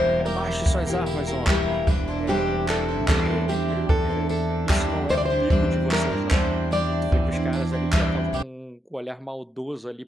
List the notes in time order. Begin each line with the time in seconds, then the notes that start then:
Already playing: E1 E3 G3 E4 G4 A#4 C5
0.06 A#3
0.25 G3 E4 G4 A#4, tambourine
0.47 E4
0.66 E1 A#3, kick
0.87 A#3 E4 G4 A#4
1.06 E4, tambourine
1.27 A#3 E4 G4 A#4
1.47 E3 G3 E4 G4 A#4, kick, clap
1.68 A#3
1.87 E1 E3 G3 D4 E4 C5, kick, tambourine
2.08 D4 E4 C5
2.27 E3 G3 D4 E4 G4 C5
2.48 C4
2.68 G3 D4 E4 A4 C5, clap, tambourine
2.88 C4 D4 E4 C5
3.08 E2 E3 G3 D4 E4 A4 C5, kick, clap
3.29 C4
3.48 G3 D4 E4 G4 C5, tambourine
3.68 D4 E4 C5
3.89 E2 E3 A4, kick
4.09 C4 D4 E4 C5
4.29 D4 A4, tambourine
4.50 C4
4.69 E2 E3 G3 D4 E4 G4 C5, kick, clap
4.90 C4
5.09 D2 G3 D4 E4 G4 C5, tambourine
5.18 D5
5.25 C5
5.30 D4 E4 C5
5.50 E2 E3 G3 D4 E4 C5, kick
5.72 C4
5.90 G3 D4 E4 A#4 C5, clap, tambourine
6.10 G2 C4 D4 E4 C5
6.31 E2 E3 G3 D4 E4 C5, kick, clap
6.53 C4
6.71 G3 D4 E4 G4 C5 D5, tambourine
6.93 D4
7.12 E2 E3, kick
7.32 C4 D4 E4 C5
7.53 D4, tambourine
7.71 C4 D4 E4 C5
7.92 E3 G3 D4 E4 C5, kick, clap
8.14 C4
8.33 C2 G3 D4 E4 G4 C5, tambourine